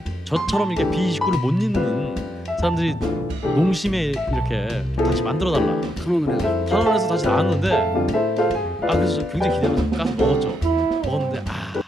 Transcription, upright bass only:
X:1
M:4/4
L:1/8
Q:"Swing" 1/4=142
K:Flyd
V:1 name="Upright bass" clef=bass
F,,2 A,,2 G,,2 B,,2 | A,, z F,,2 E,,2 (3D,, C,, A,,, | C,, z A,,,2 B,,,2 C,,2 | F,, z D,,2 E,, z F,,2 |
A,,2 G,,2 F,,2 A,,2 | (3G,, F,, D,, F,, z E,,2 D,,2 | [K:Clyd] C,, z E,, z G,,2 F,,2 |]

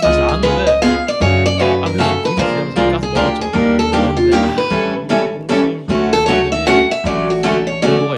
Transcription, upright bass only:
X:1
M:3/4
L:1/8
Q:"Swing" 1/4=154
K:D
V:1 name="Upright bass" clef=bass
C,,6 | F,,6 | _B,,,2 =C,,2 D,,2 | _E,,6 |
A,,,6 | D,,6 | A,,,6 |]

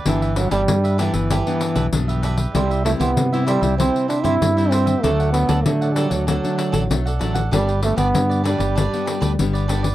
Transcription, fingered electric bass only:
X:1
M:4/4
L:1/16
Q:1/4=96
K:G
V:1 name="Fingered electric bass" clef=bass
G,,,3 G,,, G,,3 G,,,2 z2 B,,, B,,,4 | C,,3 C,, C,3 C,,2 z2 G,, G,,4 | D,,3 D,, D,3 D,,2 z2 A,,, B,,,2 A,,,2 | G,,,3 G,,, G,,3 G,,,2 z2 D,, G,,,4 |]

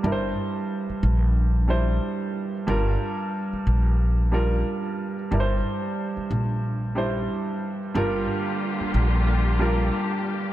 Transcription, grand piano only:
X:1
M:4/4
L:1/8
Q:"Swing 16ths" 1/4=91
K:Gdor
V:1 name="Grand piano"
[G,,G,EBc]3 z2 [G,,G,Ec]2 z | [G,,G,FB]3 z2 [G,,G,FB]2 z | [G,,G,EBc]3 z2 [G,,G,Ec]2 z | [G,,G,FB]3 z2 [G,,G,FB]2 z |]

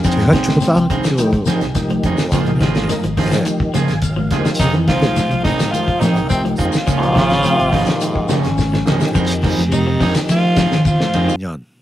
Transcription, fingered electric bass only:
X:1
M:4/4
L:1/16
Q:1/4=106
K:Fm
V:1 name="Fingered electric bass" clef=bass
F,,2 C,,2 z C,,2 z3 F, C,,3 F,, z | D,,2 A,,,2 z A,,,2 z3 D, A,,,3 D,, z | F,,2 C,,2 z C,,2 z3 F, C,,3 F,, z | D,,2 A,,,2 z A,,,2 z3 D, A,,,3 D,, z |
F,,3 F,,3 F,, z F,3 E,2 z F,, z |]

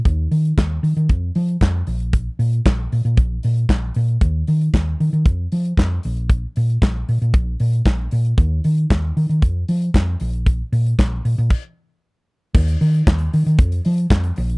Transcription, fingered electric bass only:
X:1
M:4/4
L:1/16
Q:1/4=115
K:Ebmix
V:1 name="Fingered electric bass" clef=bass
E,,2 E,2 E,,2 E, E, F,,2 F,2 F,,2 B,,,2- | B,,,2 B,,2 B,,,2 B,, B,, B,,,2 B,,2 B,,,2 B,,2 | E,,2 E,2 E,,2 E, E, F,,2 F,2 F,,2 B,,,2- | B,,,2 B,,2 B,,,2 B,, B,, B,,,2 B,,2 B,,,2 B,,2 |
E,,2 E,2 E,,2 E, E, F,,2 F,2 F,,2 B,,,2- | B,,,2 B,,2 B,,,2 B,, B,, z8 | E,,2 E,2 E,,2 E, E, F,,2 F,2 F,,2 B,,,2 |]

